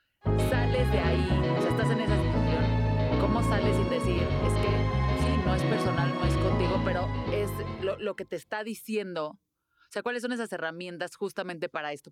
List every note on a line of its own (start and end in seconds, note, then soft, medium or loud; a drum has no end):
0.25 0.45 G#1 medium
0.25 1.29 C3 medium
0.25 0.95 F#3 medium
0.25 0.96 A3 medium
0.25 1.29 A3 medium
0.25 0.96 C4 medium
0.25 0.96 D#4 medium
0.25 2.32 F#4 medium
0.25 1.28 G#4 medium
0.25 1.29 G#4 medium
0.25 0.96 G#4 medium
0.25 1.28 G#5 medium
0.25 muted clean electric guitar stroke soft
0.39 0.50 C4 medium
0.39 0.51 F#4 medium
0.39 0.52 A4 medium
0.39 0.52 D#5 medium
0.51 0.71 G#1 medium
0.51 0.65 C4 medium
0.51 0.65 F#4 medium
0.51 0.65 A4 medium
0.51 0.65 D#5 medium
0.66 muted clean electric guitar stroke soft
0.77 0.97 C2 medium
0.77 muted clean electric guitar stroke soft
0.92 1.02 C4 soft
0.92 1.03 F#4 medium
0.92 1.04 A4 medium
0.92 1.04 D#5 medium
1.04 1.23 D#2 medium
1.04 1.20 C4 medium
1.04 1.17 F#4 medium
1.04 1.17 A4 medium
1.04 1.16 D#5 medium
1.17 muted clean electric guitar stroke soft
1.29 1.40 C#2 medium
1.29 1.51 E3 medium
1.29 2.33 E3 medium
1.29 1.51 B3 medium
1.29 3.10 B3 medium
1.29 1.51 C#4 medium
1.29 4.38 D#4 medium
1.29 1.52 D#4 medium
1.29 1.52 F#4 loud
1.29 2.32 B4 medium
1.29 2.32 B5 medium
1.29 muted clean electric guitar stroke soft
1.43 1.53 C#3 medium
1.43 1.55 E4 medium
1.43 1.55 F#4 medium
1.43 1.56 B4 medium
1.43 1.56 D#5 medium
1.56 2.08 E3 medium
1.56 2.08 B3 medium
1.56 2.08 C#4 medium
1.56 2.08 D#4 medium
1.56 1.69 E4 medium
1.56 1.69 F#4 medium
1.56 2.08 G#4 loud
1.56 1.70 B4 medium
1.56 1.69 D#5 medium
1.70 1.79 B2 medium
1.70 muted clean electric guitar stroke soft
1.82 1.92 C#3 medium
1.82 muted clean electric guitar stroke soft
1.96 muted clean electric guitar stroke soft
2.08 2.18 C#2 medium
2.08 2.23 E4 medium
2.08 2.23 F#4 medium
2.08 2.22 B4 medium
2.08 2.21 D#5 medium
2.21 2.30 G#1 medium
2.21 2.34 E4 soft
2.21 2.34 F#4 medium
2.21 2.34 B4 medium
2.21 2.34 D#5 medium
2.33 2.52 A1 loud
2.33 4.40 C#3 medium
2.33 3.03 A3 medium
2.33 3.11 A3 medium
2.33 3.03 B3 medium
2.33 3.04 C#4 medium
2.33 3.04 D#4 medium
2.33 3.11 A4 medium
2.33 3.04 A4 medium
2.33 3.11 A5 medium
2.33 muted clean electric guitar stroke soft
2.47 2.59 C#4 medium
2.47 2.59 G#4 medium
2.47 2.61 B4 medium
2.47 2.61 D#5 medium
2.59 2.86 A1 loud
2.59 2.73 C#4 medium
2.59 2.73 G#4 medium
2.59 2.73 B4 medium
2.59 2.72 D#5 medium
2.73 muted clean electric guitar stroke soft
2.86 3.05 G#1 medium
2.86 muted clean electric guitar stroke soft
2.99 3.10 C#4 medium
2.99 3.12 G#4 medium
2.99 3.11 B4 medium
2.99 3.11 D#5 medium
3.10 3.30 B1 medium
3.10 3.53 F#3 medium
3.10 5.43 A3 medium
3.10 3.54 B3 medium
3.10 4.41 B3 medium
3.10 3.54 C#4 medium
3.10 3.28 C#4 medium
3.10 3.54 D#4 medium
3.10 3.26 F#4 medium
3.10 3.54 A4 loud
3.10 3.25 A4 medium
3.10 4.39 C#5 medium
3.10 3.25 D#5 medium
3.10 4.39 C#6 medium
3.26 muted clean electric guitar stroke soft
3.38 3.56 A1 medium
3.38 muted clean electric guitar stroke soft
3.52 3.63 C#4 medium
3.52 3.63 F#4 medium
3.52 3.64 A4 medium
3.52 3.65 D#5 medium
3.62 3.82 A1 medium
3.62 4.15 F#3 medium
3.62 4.15 B3 medium
3.62 4.15 C#4 medium
3.62 3.77 C#4 medium
3.62 4.15 D#4 medium
3.62 3.77 F#4 medium
3.62 4.15 A4 loud
3.62 3.77 A4 medium
3.62 3.76 D#5 medium
3.78 muted clean electric guitar stroke soft
3.90 muted clean electric guitar stroke medium
4.04 4.12 B1 medium
4.04 muted clean electric guitar stroke soft
4.15 4.25 E1 medium
4.15 4.30 C#4 medium
4.15 4.30 F#4 medium
4.15 4.29 A4 medium
4.15 4.29 D#5 medium
4.29 4.38 F#1 medium
4.29 4.41 C#4 soft
4.29 4.41 F#4 soft
4.29 4.41 A4 medium
4.29 4.41 D#5 medium
4.40 4.60 G#1 loud
4.40 5.45 C3 medium
4.40 5.10 F#3 medium
4.40 5.11 A3 medium
4.40 5.11 C4 medium
4.40 5.11 D#4 medium
4.40 6.47 F#4 medium
4.40 5.11 G#4 medium
4.40 5.45 G#4 medium
4.40 5.44 C5 medium
4.40 5.44 C6 medium
4.40 muted clean electric guitar stroke soft
4.56 4.67 C4 medium
4.56 4.68 F#4 medium
4.56 4.68 A4 medium
4.56 4.69 D#5 medium
4.67 4.86 G#1 loud
4.67 4.81 C4 medium
4.67 4.82 F#4 medium
4.67 4.82 A4 medium
4.67 4.82 D#5 medium
4.93 5.12 C2 medium
4.93 muted clean electric guitar stroke soft
5.08 5.19 C4 medium
5.08 5.20 F#4 soft
5.08 5.20 A4 medium
5.08 5.19 D#5 medium
5.20 5.38 D#2 medium
5.20 5.36 C4 medium
5.20 5.35 F#4 medium
5.20 5.34 A4 medium
5.20 5.34 D#5 medium
5.35 muted clean electric guitar stroke medium
5.45 5.55 C#2 medium
5.45 5.66 E3 medium
5.45 6.48 E3 medium
5.45 5.66 B3 medium
5.45 7.25 B3 medium
5.45 5.67 C#4 medium
5.45 7.25 D#4 medium
5.45 5.67 D#4 medium
5.45 5.67 F#4 loud
5.45 6.47 C#5 medium
5.45 6.47 C#6 medium
5.45 muted clean electric guitar stroke soft
5.59 5.68 C#3 medium
5.59 5.70 E4 medium
5.59 5.71 F#4 medium
5.59 5.71 B4 medium
5.59 5.72 D#5 medium
5.71 6.23 E3 medium
5.71 6.23 B3 medium
5.71 6.23 C#4 medium
5.71 6.23 D#4 medium
5.71 5.84 E4 medium
5.71 6.23 F#4 medium
5.71 5.85 F#4 medium
5.71 5.85 B4 medium
5.71 5.85 D#5 medium
5.85 5.94 B2 medium
5.85 muted clean electric guitar stroke soft
5.98 6.07 C#3 medium
5.98 muted clean electric guitar stroke soft
6.11 muted clean electric guitar stroke soft
6.22 6.33 C#2 medium
6.22 6.37 E4 medium
6.22 6.37 F#4 medium
6.22 6.37 B4 medium
6.22 6.36 D#5 medium
6.36 6.45 G#1 medium
6.36 6.49 E4 medium
6.36 6.49 F#4 medium
6.36 6.49 B4 medium
6.36 6.49 D#5 medium
6.49 6.68 A1 loud
6.49 7.27 C#3 medium
6.49 7.19 D#3 medium
6.49 7.19 A3 medium
6.49 7.19 B3 medium
6.49 7.19 C#4 medium
6.49 7.26 G#4 medium
6.49 7.19 G#4 medium
6.49 7.26 B4 medium
6.49 7.26 B5 medium
6.49 muted clean electric guitar stroke soft
6.63 6.74 B3 medium
6.63 6.75 D#4 medium
6.63 6.75 G#4 loud
6.63 6.76 C#5 medium
6.74 6.93 A1 loud
6.74 6.88 B3 medium
6.74 6.88 D#4 medium
6.74 6.88 G#4 medium
6.74 6.87 C#5 medium
6.88 muted clean electric guitar stroke soft
7.00 7.19 G#1 medium
7.00 muted clean electric guitar stroke soft
7.14 7.25 B3 medium
7.14 7.26 D#4 medium
7.14 7.26 G#4 medium
7.14 7.26 C#5 medium
7.25 7.54 G#1 loud
7.25 8.56 C3 medium
7.25 7.69 F#3 medium
7.25 8.56 F#3 medium
7.25 7.42 A3 medium
7.25 7.69 A3 medium
7.25 8.56 A3 medium
7.25 7.69 C4 medium
7.25 7.40 E4 medium
7.25 8.56 E4 medium
7.25 7.69 E4 medium
7.25 7.39 F#4 loud
7.25 7.70 G#4 medium
7.25 8.54 C5 medium
7.25 7.38 C5 loud
7.25 8.54 C6 medium
7.40 muted clean electric guitar stroke soft
7.52 7.72 F#1 medium
7.52 muted clean electric guitar stroke soft
7.66 7.77 A3 medium
7.66 7.77 E4 medium
7.66 7.78 F#4 medium
7.66 7.78 C5 medium
7.78 7.97 F#1 medium
7.78 8.31 F#3 medium
7.78 7.91 A3 medium
7.78 8.31 A3 medium
7.78 8.31 C4 medium
7.78 7.92 E4 medium
7.78 8.31 E4 medium
7.78 7.91 F#4 medium
7.78 8.31 G#4 loud
7.78 7.90 C5 medium
7.92 muted clean electric guitar stroke soft
8.04 muted clean electric guitar stroke soft
8.18 8.27 G#1 medium
8.18 muted clean electric guitar stroke soft
8.30 8.41 E1 medium
8.30 8.45 A3 medium
8.30 8.44 E4 medium
8.30 8.44 F#4 medium
8.30 8.43 C5 medium
8.44 8.54 F#1 medium
8.44 8.57 A3 soft
8.44 8.57 E4 medium
8.44 8.56 F#4 soft
8.44 8.56 C5 medium